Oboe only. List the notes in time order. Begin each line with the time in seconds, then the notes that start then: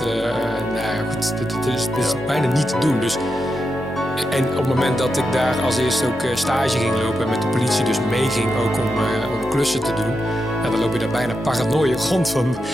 Already playing: F#5
2.34 F#5
3.16 A5
3.56 G#5
3.97 F#5
4.35 E5
4.77 D#5
5.62 C#5
6.45 D#5
7.28 C5
8.10 E5
8.53 D#5
9.82 F#5
10.68 E5
11.10 D#5
11.54 C#5
12.56 E5